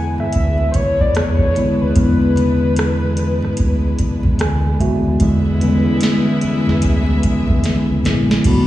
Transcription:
Already playing: fingered electric bass E2, tine electric piano D3 E3 G#3 B3 E4, string section G#3 D4 E4 B4
0.18 analog synth lead E5, cross-stick, low conga
0.33 fingered electric bass D2, kick, closed hi-hat
0.58 muted conga
0.72 analog synth lead C5 C#5, kick, closed hi-hat, high conga
0.99 fingered electric bass E2, analog synth lead D5, kick, high conga
1.15 fingered electric bass E2, analog synth lead C#5, cross-stick, closed hi-hat, muted conga, high conga
1.39 kick
1.55 tine electric piano D3 E3 G#3 B3 E4, closed hi-hat, high conga, low conga
1.81 fingered electric bass D#2, analog synth lead B4
1.95 fingered electric bass E2, tine electric piano D3 E3 G#3 B3 C#4, kick, closed hi-hat, muted conga, low conga
2.04 tine electric piano D4
2.21 muted conga
2.36 closed hi-hat, high conga
2.76 cross-stick, closed hi-hat, muted conga
3.02 high conga
3.17 cross-stick, closed hi-hat
3.43 cross-stick, low conga
3.57 fingered electric bass D2, kick, closed hi-hat, muted conga
3.99 kick, closed hi-hat, high conga
4.23 fingered electric bass E2, kick, high conga
4.39 fingered electric bass D2, tine electric piano G#5, cross-stick, closed hi-hat, muted conga, high conga
4.79 tine electric piano D3 E3 G#3 B3 F#4 E5, kick, closed hi-hat, high conga, low conga
5.07 fingered electric bass D#2
5.20 fingered electric bass E2, tine electric piano D3 E3 G#3 B3 E4, string section D3 G#4 B4 E5, saxophone section G#3 B3 E4, kick, closed hi-hat, low conga
5.45 muted conga
5.60 tine electric piano D3 E3 G3 B3 C#4, closed hi-hat, high conga
5.68 tine electric piano G#3
6.01 snare, closed hi-hat
6.26 muted conga
6.41 muted fingered electric bass stroke, closed hi-hat
6.67 fingered electric bass E2, snare, low conga
6.81 kick, closed hi-hat, muted conga
6.85 fingered electric bass D2
7.06 muted conga
7.23 kick, closed hi-hat, high conga
7.47 fingered electric bass E2, kick, high conga
7.63 snare, closed hi-hat, muted conga, high conga
7.90 fingered electric bass C#2
8.04 fingered electric bass A#1, tine electric piano D3 E3 G#3 B3 E4, snare, closed hi-hat, high conga, low conga
8.31 snare
8.44 fingered electric bass B1, tine electric piano C#3 F#3 A3 B3 F#4, saxophone section B3 D4 F#4, string section F#4 B4 D5 A5, analog synth lead B5, kick, closed hi-hat, crash, muted conga, low conga
8.51 tine electric piano D3

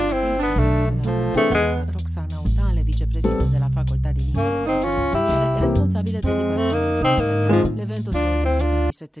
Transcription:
Already playing: upright bass G1, tenor saxophone D4, alto saxophone F4
0.09 tenor saxophone C4, alto saxophone E4, closed hi-hat
0.39 tenor saxophone B3, alto saxophone D4, open hi-hat
0.55 upright bass B1, tenor saxophone A3, alto saxophone D4, open hi-hat
0.87 tenor saxophone D3, alto saxophone F3
1.03 tenor saxophone F3, alto saxophone A3, closed hi-hat
1.34 grand piano E3 B3 D4 G#4, tenor saxophone A3, alto saxophone C4, muted upright bass stroke, open hi-hat
1.50 upright bass E2, alto saxophone B3, open hi-hat
1.55 tenor saxophone G#3
1.98 closed hi-hat
2.30 open hi-hat
2.45 upright bass A1, open hi-hat
2.92 closed hi-hat
3.24 grand piano G3 B3 C4 A4, open hi-hat
3.40 upright bass C2, open hi-hat
3.87 closed hi-hat
4.19 open hi-hat
4.34 upright bass G1, tenor saxophone A#3, alto saxophone C#4, open hi-hat
4.66 tenor saxophone C4, alto saxophone D#4
4.81 tenor saxophone C#4, alto saxophone F4, closed hi-hat
4.97 upright bass C#2
5.13 upright bass G2, tenor saxophone E4, alto saxophone G4, open hi-hat
5.29 upright bass C2, snare, open hi-hat
5.60 grand piano E3 A#3 C4 G4, kick
5.75 upright bass F#2, closed hi-hat
6.06 open hi-hat
6.22 upright bass F2, tenor saxophone G#3, alto saxophone C4, open hi-hat
6.54 tenor saxophone A3, alto saxophone C4
6.70 tenor saxophone A#3, alto saxophone D#4, closed hi-hat
7.01 upright bass C3, tenor saxophone C4, alto saxophone D#4
7.17 upright bass G#2, tenor saxophone A#3, alto saxophone D#4, open hi-hat
7.49 grand piano D#3 G#3 C4 F4, tenor saxophone F3, alto saxophone G#3
7.64 upright bass A2, closed hi-hat
7.96 open hi-hat
8.12 upright bass D2, tenor saxophone D4, alto saxophone F4, open hi-hat
8.44 tenor saxophone C4, alto saxophone E4
8.59 tenor saxophone D4, alto saxophone F4, closed hi-hat

